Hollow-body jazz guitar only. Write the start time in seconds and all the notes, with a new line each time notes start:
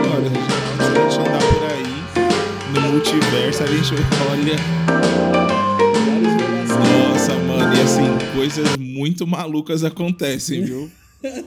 0.35 G4
0.51 A4
0.96 A#4
1.25 A4
1.41 A#4
2.16 F4
2.32 G4
2.77 A4
3.06 G4
3.22 A4
5.34 D5
5.50 C5
5.79 A#4
5.95 A4
6.25 G#4
6.41 G4
6.70 A#3
6.86 D4
7.15 A4